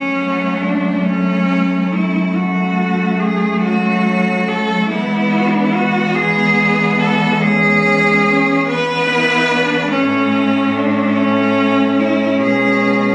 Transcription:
Already playing: F#2 F#3 A3 C#4
0.61 D4
1.03 A3 C#4
1.92 E4
2.35 A3 F#4
3.20 G#4
3.63 F#3 F#4
4.48 A4
4.89 E2 G#3 B3 E4
5.38 F#4
5.47 E4
5.55 D4
5.65 E4
5.74 F#4
6.15 G#3 B3 G#4
6.99 A4
7.41 G#3 C#4 G#4
7.86 G#3
8.27 C#4
8.67 B3 B4
9.09 E4
9.51 D4
9.91 A2 A3 C#4
10.76 D4
11.16 C#4
11.99 E4
12.41 B2 G#3 G#4

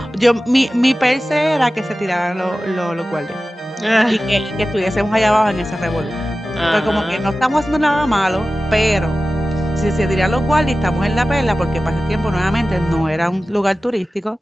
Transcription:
Already playing: C4
0.22 A#3
0.54 G3 A#5
0.69 F3 A#4
0.84 D#3 D5 G5
1.00 D3
1.15 D#3 C5
1.45 A#4
1.75 F3 D5 F5
1.92 G3
2.06 G#3 C5
2.22 F3
2.37 G3 A#4 D#5
2.52 G#4
2.67 G4
2.98 G3 A#4 G5
3.13 C5
3.28 F3 D5
3.58 D#3 D#5 G5
3.73 F3
3.88 G3 F5
4.03 G#3
4.19 C2 C3 G3 D5 G5
4.35 C5
4.50 G#1 G#2 D#5
4.81 A#1 A#2 A#3 D5 G5
4.97 D#5
5.13 C2 C3 G#3 C5 F5
5.29 G5
5.45 G#1 G#2 C4 D#5 G#5
5.61 A#3
5.77 A#1 A#2 G#3 D5
5.93 G3
6.10 A#1 A#2 A#3 D#5 G5
6.44 C2 C3 G#3 D5
6.61 C5
6.79 D2 D3 G3 A#4
6.96 F3
7.14 C2 C3 G3 D#5
7.32 G#3
7.50 A#1 A#2 A#3 D5 F5
7.89 G#1 G#2 C5 F5
8.08 A#4
8.28 D#1 D#2 D#3 G3 A#3 A#4 G5

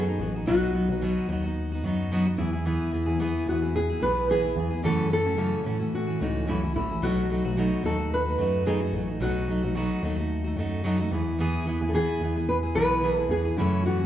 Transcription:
Already playing: F#2 G#4
0.07 B3 D#4 F#4
0.19 A1 F#3 B3 D#4 F#4
0.34 B3 D#4 F#4
0.46 B1 B2 F#3 B3 D#4 F#4
0.73 F#3 B3 D#4 F#4
0.89 B1 B3 D#4 F#4
1.01 B2 F#3 B3 D#4 F#4
1.29 D#2 F#3 B3 D#4 F#4
1.44 B3 D#4 F#4
1.72 B3 D#4 F#4
1.84 F#2 F#3 B3 D#4 F#4
2.11 B2 F#3 B3 D#4 F#4
2.26 B3 D#4 F#4
2.37 E2 E3 B3 E4 G#4
2.53 B3 E4 G#4
2.65 E3 B3 E4 G#4
2.92 E3 B3 E4 G#4
3.06 E2 B3 E4 G#4
3.19 E3 B3 E4 G#4
3.46 E2 E3 B3 E4 F#4 G#4
3.62 B3 E4 G#4
3.76 G#4
3.90 B3 E4 G#4
4.02 B1 E3 B3 E4 G#4 B4
4.29 E3 B3 E4 G#4
4.43 B3 E4 G#4
4.56 E2 E3 B3 E4 G#4
4.70 B3 E4 G#4
4.83 F#2 C#3 E3 A3 C#4 F#4 A4
5.09 E3 A3 C#4 F#4 A4
5.25 F#2 E3 A3 C#4 F#4
5.36 F#2 C#3 E3 A3 C#4 F#4
5.64 A2 E3 A3 C#4 F#4
5.79 E3 A3 C#4 F#4
5.95 F#4
6.07 E3 A3 C#4 F#4
6.19 C#2 E3 A3 C#4 D#4 F#4
6.47 F#2 C#3 E3 A3 C#4 E4 F#4
6.62 E3 A3 C#4 F#4
6.74 A1 E3 A3 C#4 E4 F#4
6.89 E3 A3 C#4 F#4
7.02 B1 B2 F#3 A3 D#4 F#4
7.29 F#3 A3 D#4 F#4
7.45 B1 A3 D#4 F#4
7.56 B2 F#3 A3 D#4 F#4
7.82 D#2 F#3 A3 D#4 F#4 A4
7.98 A3 D#4 F#4
8.14 B4
8.25 A3 D#4 F#4
8.38 F#2 F#3 A3 D#4 F#4
8.66 B2 F#3 A3 D#4 F#4 G#4
8.80 A3 D#4 F#4
8.93 A1 F#3 A3 D#4 F#4
9.08 A3 D#4 F#4
9.20 B1 B2 F#3 A3 D#4 F#4
9.48 F#3 A3 D#4 F#4
9.62 B1 A3 D#4 F#4
9.75 B2 F#3 A3 D#4 F#4
10.02 D#2 F#3 A3 D#4 F#4
10.16 A3 D#4 F#4
10.44 A3 D#4 F#4
10.56 F#2 F#3 A3 D#4 F#4
10.84 B2 F#3 A3 D#4 F#4
10.98 A3 D#4 F#4
11.11 E2 E3 B3 E4 G#4
11.39 E3 B3 E4 G#4
11.65 E3 B3 E4 G#4
11.81 E2 B3 E4 G#4
11.89 A4
11.93 E3 B3 E4 G#4
12.21 E2 E3 B3 E4 G#4
12.36 B3 E4 G#4
12.49 B4
12.63 B3 E4 G#4
12.75 B1 E3 B3 E4 G#4 B4
13.02 E3 B3 E4 G#4
13.17 B3 E4 G#4
13.29 E2 E3 B3 E4 G#4
13.45 B3 E4 G#4
13.57 F#2 C#3 E3 A3 C#4 E4 F#4
13.84 E3 A3 C#4 F#4
13.98 F#2 A3 C#4 F#4

